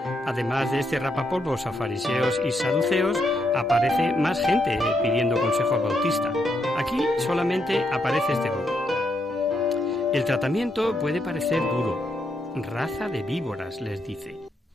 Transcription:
Already playing: steel-string acoustic guitar E4
0.05 steel-string acoustic guitar C3
0.41 steel-string acoustic guitar C4
0.60 steel-string acoustic guitar C3 E4
0.97 steel-string acoustic guitar C4
1.15 steel-string acoustic guitar C3
1.70 steel-string acoustic guitar A#2
2.05 steel-string acoustic guitar A2, resonator guitar played with a steel bar D5
2.23 steel-string acoustic guitar G2, resonator guitar played with a steel bar B4
2.60 steel-string acoustic guitar D4, resonator guitar played with a steel bar B4
2.79 steel-string acoustic guitar G2 F4
3.15 steel-string acoustic guitar D4, resonator guitar played with a steel bar D5
3.35 steel-string acoustic guitar G2
3.69 resonator guitar played with a steel bar F5
3.89 steel-string acoustic guitar G2 B3, resonator guitar played with a steel bar G5
4.26 steel-string acoustic guitar D4
4.44 steel-string acoustic guitar G2, resonator guitar played with a steel bar G5
4.80 steel-string acoustic guitar D4, resonator guitar played with a steel bar E5
4.99 steel-string acoustic guitar G2 F4
5.35 steel-string acoustic guitar D4, resonator guitar played with a steel bar D5
5.54 steel-string acoustic guitar G2
5.90 resonator guitar played with a steel bar D5
6.08 steel-string acoustic guitar A2
6.34 resonator guitar played with a steel bar A#4
6.44 steel-string acoustic guitar B2, resonator guitar played with a steel bar B4
6.63 steel-string acoustic guitar C3, resonator guitar played with a steel bar C5
6.99 steel-string acoustic guitar C4, resonator guitar played with a steel bar A#4
7.18 steel-string acoustic guitar C3 E4
7.52 steel-string acoustic guitar C4, resonator guitar played with a steel bar A4
7.73 steel-string acoustic guitar C3, resonator guitar played with a steel bar A#4
8.09 resonator guitar played with a steel bar D5
8.31 steel-string acoustic guitar C3 A#3
8.67 steel-string acoustic guitar C4, resonator guitar played with a steel bar C5
8.89 steel-string acoustic guitar G2, resonator guitar played with a steel bar B4
9.30 steel-string acoustic guitar D4
9.51 steel-string acoustic guitar G2 F4
9.93 steel-string acoustic guitar D4
10.14 steel-string acoustic guitar G2
10.83 steel-string acoustic guitar G2 B3
11.29 steel-string acoustic guitar D4
11.53 steel-string acoustic guitar C3 E3, resonator guitar played with a steel bar C5
11.58 steel-string acoustic guitar A#3 D4 E4
12.79 steel-string acoustic guitar G4
12.85 steel-string acoustic guitar E5

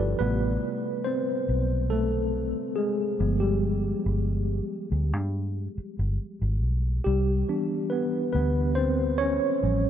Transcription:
Already playing: fingered electric bass G1, tine electric piano F3 G3 B3 D4 E4 F4 G4 A4
0.00 tine electric piano B4 D5
0.19 fingered electric bass A1, tine electric piano C3 G3 A3 B3 B4
1.04 tine electric piano C4 C5
1.49 fingered electric bass B1
1.90 tine electric piano A3 A4
2.76 tine electric piano G#3 G#4
3.19 fingered electric bass G1, tine electric piano F3 G#3 B3
3.40 tine electric piano G3 G4
4.06 fingered electric bass G1
4.92 fingered electric bass D2
5.13 fingered electric bass G2
5.78 muted fingered electric bass stroke
5.99 fingered electric bass G1
6.42 fingered electric bass G#1
6.63 fingered electric bass B1
7.04 fingered electric bass C2, tine electric piano G3 G4
7.48 tine electric piano E3 B3 D4
7.90 tine electric piano B3 B4
8.32 fingered electric bass D2, tine electric piano B3 B4
8.75 tine electric piano C4 C5
9.18 tine electric piano C#4 C#5
9.62 fingered electric bass A1, tine electric piano F3 G3 C#4

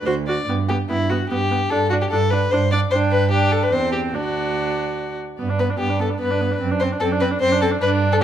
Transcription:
0.05 cello D2, viola F#4, violin C5
0.27 viola F#4, violin D5
0.48 cello G2, viola B3, violin G5
0.69 viola B3, violin G4 G5
0.89 cello G2, viola B3, violin E4 G5
1.09 viola B3, violin F#4 G5
1.29 cello G2, viola B3, violin G4 G5
1.50 viola B3, violin G5
1.70 cello G2, viola D4, violin A4 F#5
1.90 viola D4, violin F#4 F#5
2.02 violin G4
2.10 cello G2, viola D4, violin A4 F#5
2.30 viola D4, violin B4 F#5
2.51 cello G2, viola D4, violin C5 F#5
2.72 viola D4, violin D5 F#5
2.91 cello G2, viola D4, violin C5 G5
3.12 violin B4
3.31 viola D4, violin G4 G5
3.52 violin A4
3.63 violin B4
3.72 cello E2, viola C4, violin C5 G5
3.92 violin G4
4.13 cello D2, viola D4, violin F#4 D5
5.37 cello G2, viola B3, violin D5
5.48 viola D4, violin B4
5.58 viola B3, violin B4 D5
5.67 viola D4, violin B4
5.78 cello G2, viola B3, violin G4 D5
5.88 viola D4, violin B4
5.98 viola B3, violin A4 D5
6.08 viola D4, violin B4
6.17 cello G2, viola B3, violin B4 D5
6.28 viola D4, violin B4
6.38 viola B3, violin D5
6.48 viola D4, violin B4
6.59 cello F#2, viola C4, violin D5
6.69 viola D4, violin C5
6.79 viola C4, violin C5 D5
6.90 viola D4, violin C5
7.00 cello F#2, viola C4, violin A4 D5
7.11 viola D4, violin C5
7.20 viola C4, violin B4 D5
7.31 viola D4, violin C5
7.40 cello F#2, viola C4, violin C5 D5
7.51 viola D4, violin C5
7.61 viola C4, violin A4 D5
7.70 viola D4, violin C5
7.81 cello G2, viola D4, violin B4 D5
8.12 violin A4

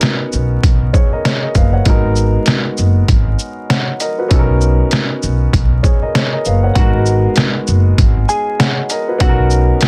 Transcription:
Already playing: grand piano B3 C#4 D#4 F#4 A#4
0.01 snare, closed hi-hat
0.33 upright bass B1, shaker
0.63 upright bass B1, kick, closed hi-hat
0.93 grand piano G#4 C#5, kick, shaker
1.12 grand piano A#4 D#5
1.25 grand piano G#4 C#5, snare, closed hi-hat
1.43 grand piano A#4 D#5
1.55 upright bass F#1, grand piano B4 F5, kick, closed hi-hat, shaker
1.73 grand piano C#5 F#5
1.85 upright bass G#1, grand piano G#3 B3 D#4 F#4, kick, closed hi-hat
1.89 grand piano A#4
2.16 shaker
2.46 snare, closed hi-hat
2.77 upright bass F#1, shaker
3.08 upright bass G#1, kick, closed hi-hat
3.39 shaker
3.70 grand piano C#5 F#5, snare, closed hi-hat
4.00 grand piano A#4 D#5, closed hi-hat, shaker
4.18 grand piano F#4 B4
4.28 upright bass B1, grand piano B3 C#4 D#4 F#4, kick, closed hi-hat
4.33 grand piano A4
4.39 grand piano A#4
4.61 shaker
4.91 snare, closed hi-hat
5.23 upright bass B1, shaker
5.53 upright bass B1, kick, closed hi-hat
5.83 grand piano G#4 C#5, kick, shaker
6.02 grand piano A#4 D#5
6.15 grand piano G#4 C#5, snare, closed hi-hat
6.33 grand piano A#4 D#5
6.45 upright bass F#1, grand piano B4 F5, shaker
6.63 grand piano C#5 F#5
6.75 upright bass G#1, grand piano G#3 B3 D#4 F#4, clean electric guitar F#4 F#5, kick, closed hi-hat
6.79 grand piano A#4
7.06 shaker
7.36 snare, closed hi-hat
7.67 upright bass F#1, shaker
7.98 upright bass G#1, kick, closed hi-hat
8.29 clean electric guitar G#4 G#5, shaker
8.59 grand piano C#5 F#5, snare, closed hi-hat
8.90 grand piano A#4 D#5, closed hi-hat, shaker
9.08 grand piano F#4 B4
9.19 upright bass B1, grand piano B3 C#4 D#4 F#4 A4, clean electric guitar F#4 F#5, kick, closed hi-hat
9.29 grand piano A#4
9.50 shaker
9.81 snare, closed hi-hat

